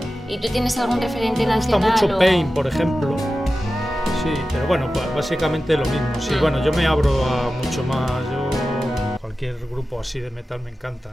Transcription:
Already playing: saxophone section F#5
0.02 upright bass G#1, hollow-body jazz guitar G#3 B3 F#4 A#4, saxophone section B3 G#4 A#4, kick, ride
0.47 upright bass F#1, hollow-body jazz guitar G#3 B3 F#4 A#4, kick, hi-hat pedal, ride
0.75 grand piano G#3 A#3 B3 D#4 F#4, muted upright bass stroke, ride
0.91 upright bass A#1, hollow-body jazz guitar G#3 B3 F#4, kick, ride
0.95 trombone C#4, hollow-body jazz guitar A#4
1.22 trombone B3
1.36 upright bass C#2, hollow-body jazz guitar G#3 B3 F#4 A#4, kick, hi-hat pedal, ride
1.66 ride
1.81 upright bass D#2, hollow-body jazz guitar G#3 B3 F#4 A#4, grand piano G#3 A#3 B3 D#4 F#4, kick, ride
2.26 upright bass E2, hollow-body jazz guitar G#3 B3 F#4 A#4, kick, hi-hat pedal, ride
2.56 ride
2.70 upright bass D#2, hollow-body jazz guitar D#3 B3, saxophone section C#4 G4 B4 D#5, floor tom
2.74 hollow-body jazz guitar C#4 G4, trombone D#4
2.87 floor tom
3.02 trombone C#4, floor tom
3.15 upright bass G2, hollow-body jazz guitar D#3 B3 C#4 G4, trombone section B3 C#4 G4, trumpet section C#4, snare, hi-hat pedal
3.19 trumpet section F#4 B4 G5
3.46 trombone section B3 C#4 F#4, trumpet section C#4 G4 B4 F#5, muted upright bass stroke, kick, crash
3.59 upright bass G#2, trombone section A#2 F#3, saxophone section D#3 F#3 G#3 F#4, hollow-body jazz guitar G#3 B3 F#4, kick
3.63 trombone section D#3, trumpet section F#4 B4 D#5 A#5, hollow-body jazz guitar A#4
3.90 muted upright bass stroke
4.05 upright bass E2, grand piano B2 F#3 G#3 D#4 F#4, hollow-body jazz guitar G#3 B3 F#4 A#4, kick, snare, hi-hat pedal, ride
4.35 ride
4.49 upright bass D#2, trombone section D#3 G#3, hollow-body jazz guitar G#3 B3 F#4 A#4, trumpet section F#4 D#5 G#5, kick, ride
4.53 trombone section B2, trumpet section B4
4.81 trumpet section C#4 F#4 A#4 E5, trombone section E4
4.95 upright bass B1, trombone section F#3 B3 D#4, hollow-body jazz guitar G#3 B3 F#4 A#4, kick, snare, hi-hat pedal, ride
4.99 trumpet section B3 F#4 A#4 D#5
5.24 trombone section F#3 B3 D#4, muted upright bass stroke, ride
5.28 trumpet section B3 F#4 A#4 D#5
5.39 upright bass G#1, trombone section F#3 B3 D#4, hollow-body jazz guitar G#3 B3 F#4 A#4, trumpet section B3 F#4 A#4 D#5, kick, ride
5.72 trombone section B3 D#4 F#4, trumpet section D#4 A#4 B4 F#5
5.84 upright bass A#1, trombone section B2 D#3 G#3, grand piano G#3 A#3 B3 D#4 F#4, hollow-body jazz guitar G#3 B3 F#4 A#4, trumpet section F#4 B4 D#5, kick, snare, hi-hat pedal, ride
5.88 trumpet section G#5
6.14 trombone section B3 D#4 F#4, trumpet section D#4 A#4 B4 F#5, ride
6.29 upright bass B1, trombone section F#3 B3 D#4, hollow-body jazz guitar G#3 B3 F#4 A#4, trumpet section B3 F#4 A#4 D#5, kick, ride
6.58 grand piano G#3 A#3 B3 D#4 G#4
6.73 upright bass C#2, trumpet section F#3 A#3 D#4 B4, hollow-body jazz guitar G#3 B3 F#4 A#4, kick, snare, hi-hat pedal, ride
6.78 trombone section D#3 F#3 B3
6.94 trumpet section A#4
7.03 trombone section D#3 F#3 B3, trumpet section F#3 D#4 A#4 B4, kick, crash
7.15 upright bass D#2, saxophone section F#3, hollow-body jazz guitar G#3 B3, grand piano G#3 A#3 B3 D#4 F#4
7.20 hollow-body jazz guitar F#4 A#4
7.49 muted upright bass stroke
7.62 upright bass E2, hollow-body jazz guitar G#3 B3 F#4 A#4, kick, snare, hi-hat pedal, ride
7.91 grand piano G#3 A#3 B3 D#4 F#4, ride
8.07 upright bass F#2, hollow-body jazz guitar G#3 B3 F#4 A#4, trombone section B3 D#4 F#4, trumpet section D#4 A#4 B4 F#5, kick, ride
8.51 upright bass A#2, hollow-body jazz guitar G#3 B3 F#4 A#4, grand piano G#3 A#3 B3 D#4 F#4, trumpet section F#4 B4 D#5 G#5, kick, snare, hi-hat pedal, ride
8.55 trombone section B2 D#3 G#3
8.82 trumpet section D#4 A#4 B4 F#5, trombone section F#4, ride
8.86 trombone section B3 D#4
8.96 upright bass G#2, hollow-body jazz guitar G#3 B3 F#4 A#4, kick, ride

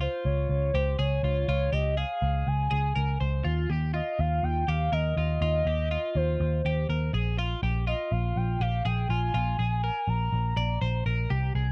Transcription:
0.01 clean electric guitar F4, soft synth lead C5
0.25 picked electric bass C#2, soft synth lead C#5
0.49 picked electric bass C#2, soft synth lead C#5
0.73 picked electric bass C#2, clean electric guitar G4, soft synth lead C5
0.98 picked electric bass C#2, clean electric guitar G#4, soft synth lead C#5
1.23 picked electric bass C#2, clean electric guitar F4
1.48 picked electric bass C#2, clean electric guitar F4, soft synth lead C#5
1.73 picked electric bass C#2, clean electric guitar G4, soft synth lead D#5
1.97 clean electric guitar G#4, soft synth lead F5
2.22 picked electric bass C#2
2.47 picked electric bass C#2, soft synth lead G#5
2.71 picked electric bass C#2, clean electric guitar G#4
2.96 picked electric bass C#2, clean electric guitar A#4
3.21 picked electric bass C#2, clean electric guitar C5
3.44 picked electric bass D#2, clean electric guitar F4
3.70 picked electric bass D#2, clean electric guitar G4
3.94 clean electric guitar F4, soft synth lead D#5
4.19 picked electric bass D#2, soft synth lead F5
4.43 picked electric bass D#2, soft synth lead G5
4.68 picked electric bass D#2, clean electric guitar G4, soft synth lead F5
4.92 picked electric bass D#2, clean electric guitar A#4, soft synth lead D#5
5.17 picked electric bass D#2, clean electric guitar F4, soft synth lead D#5
5.41 picked electric bass D#2, clean electric guitar F4
5.65 picked electric bass D#2, clean electric guitar G4
5.91 clean electric guitar F4
6.15 picked electric bass D#2, soft synth lead C5
6.40 picked electric bass D#2
6.65 picked electric bass D#2, clean electric guitar G4
6.89 picked electric bass D#2, clean electric guitar A#4
7.13 picked electric bass A#1, clean electric guitar G#4
7.39 clean electric guitar F4
7.63 picked electric bass A#1, clean electric guitar G4
7.87 clean electric guitar F4, soft synth lead D#5
8.11 picked electric bass A#1, soft synth lead F5
8.36 picked electric bass A#1, soft synth lead G5
8.60 picked electric bass A#1, clean electric guitar G4, soft synth lead F5
8.85 picked electric bass A#1, clean electric guitar G#4, soft synth lead G5
9.09 picked electric bass A#1, clean electric guitar F4, soft synth lead G#5
9.34 picked electric bass A#1, clean electric guitar F4
9.59 picked electric bass A#1, clean electric guitar G#4
9.84 clean electric guitar A#4
10.08 picked electric bass A#1, soft synth lead A#5
10.32 picked electric bass A#1
10.57 picked electric bass A#1, clean electric guitar D5
10.82 picked electric bass A#1, clean electric guitar C5
11.06 picked electric bass A#1, clean electric guitar A#4
11.30 picked electric bass C2, clean electric guitar G4
11.55 picked electric bass C2, clean electric guitar G#4

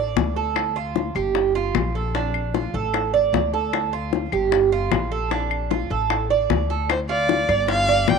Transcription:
Already playing: upright bass A1, cuban tres D5
0.16 upright bass D2, high bongo, low bongo
0.36 cuban tres A4, high bongo
0.56 high bongo, claves
0.76 cuban tres F4
0.96 high bongo
1.15 upright bass G1, cuban tres G4, claves
1.35 high bongo
1.55 cuban tres F4
1.75 upright bass A#1, high bongo, low bongo, claves
1.95 cuban tres A4
2.15 cuban tres D4, high bongo
2.34 claves
2.54 cuban tres F4, high bongo
2.74 upright bass A1, cuban tres A4, high bongo
2.94 high bongo, claves
3.14 cuban tres D5, high bongo
3.33 upright bass D2, high bongo, low bongo
3.54 cuban tres A4, high bongo
3.73 high bongo, claves
3.93 cuban tres F4
4.13 high bongo
4.32 upright bass G1, cuban tres G4, claves
4.52 high bongo
4.72 cuban tres F4
4.91 upright bass A#1, high bongo, low bongo, claves
5.12 cuban tres A4
5.31 cuban tres D4, high bongo
5.51 claves
5.71 cuban tres F4, high bongo
5.90 upright bass A1, cuban tres A4, high bongo
6.10 high bongo, claves
6.30 cuban tres D5, high bongo
6.50 upright bass D2, high bongo, low bongo
6.70 cuban tres A4, high bongo
6.89 violin C5, high bongo, claves
7.09 cuban tres F4, violin D5
7.29 high bongo
7.49 upright bass G1, cuban tres D5, high bongo, claves
7.68 cuban tres F4, violin F5, high bongo
7.88 cuban tres D5, high bongo
8.08 upright bass A#1, violin G5, high bongo, low bongo, claves

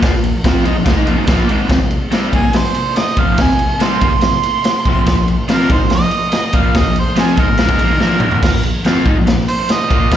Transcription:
0.03 overdriven electric guitar A#2 F3, kick, snare, ride
0.14 overdriven electric guitar A#2 F3
0.24 ride
0.44 overdriven electric guitar F3 C4 F4, kick, snare, ride
0.64 overdriven electric guitar G#3 D#4, ride
0.75 overdriven electric guitar A#2 F3
0.85 overdriven electric guitar C#3 G#3, kick, snare, ride
0.95 overdriven electric guitar G#3 D#4
1.06 overdriven electric guitar A#2 F3, ride
1.16 overdriven electric guitar G#2 D#3
1.27 overdriven electric guitar A#2 F3 A#3, kick, snare, ride
1.48 overdriven electric guitar G#2 D#3 G#3, ride
1.69 overdriven electric guitar F2 C3, kick, snare, ride
1.80 overdriven electric guitar F2 C3
1.91 ride
2.11 overdriven electric guitar C3 G3 C4, snare, ride
2.33 overdriven electric guitar D#3 A#3, harmonica G#4, kick, ride
2.44 overdriven electric guitar F2 C3
2.53 overdriven electric guitar F2 C3, harmonica C5, snare, ride
2.74 ride
2.96 harmonica D#5, snare, ride
3.17 overdriven electric guitar F2 C3 F3, harmonica F5, kick, ride
3.37 overdriven electric guitar F2 C3, harmonica G#5, kick, snare, ride
3.49 overdriven electric guitar F2 C3
3.59 ride
3.80 overdriven electric guitar C3 G3 C4, harmonica C6, snare, ride
4.01 overdriven electric guitar D#3 A#3, harmonica C6, kick, ride
4.12 overdriven electric guitar F2 C3
4.21 overdriven electric guitar F2 C3, snare, ride
4.43 ride
4.64 snare, ride
4.85 overdriven electric guitar F2 C3 F3, kick, ride
5.06 overdriven electric guitar A#2 F3, kick, snare, ride
5.18 overdriven electric guitar A#2 F3
5.28 ride
5.48 overdriven electric guitar F3 C4 F4, harmonica A#4, snare, ride
5.70 overdriven electric guitar G#3 D#4, harmonica C5, kick, ride
5.81 overdriven electric guitar A#2 F3
5.90 overdriven electric guitar A#2 F3, snare, ride
5.95 harmonica D#5
6.11 ride
6.32 snare, ride
6.53 overdriven electric guitar A#2 F3 A#3, harmonica F5, kick, ride
6.74 overdriven electric guitar A#2 F3, harmonica D#5, kick, snare, ride
6.86 overdriven electric guitar A#2 F3
6.96 harmonica C5, ride
7.16 overdriven electric guitar F3 C4 F4, harmonica G#4, snare, ride
7.37 overdriven electric guitar G#3 D#4, harmonica A#4, kick, ride
7.49 overdriven electric guitar A#2 F3
7.57 overdriven electric guitar C#3 G#3, snare, ride
7.69 overdriven electric guitar G#3 D#4, kick
7.79 overdriven electric guitar A#2 F3, ride
7.91 overdriven electric guitar G#2 D#3
8.01 overdriven electric guitar A#2 F3 A#3, snare
8.20 overdriven electric guitar G#2 D#3 G#3, mid tom
8.31 floor tom
8.43 overdriven electric guitar A#2 F3, kick, snare, ride, crash
8.53 overdriven electric guitar A#2 F3
8.63 ride
8.85 overdriven electric guitar F3 C4 F4, snare, ride
9.05 overdriven electric guitar G#3 D#4, kick, ride
9.17 overdriven electric guitar A#2 F3
9.27 overdriven electric guitar A#2 F3, snare, ride
9.48 harmonica C5, ride
9.69 harmonica D#5, snare, ride
9.90 overdriven electric guitar A#2 F3 A#3, kick, ride
10.11 overdriven electric guitar A#2 F3, kick, snare, ride

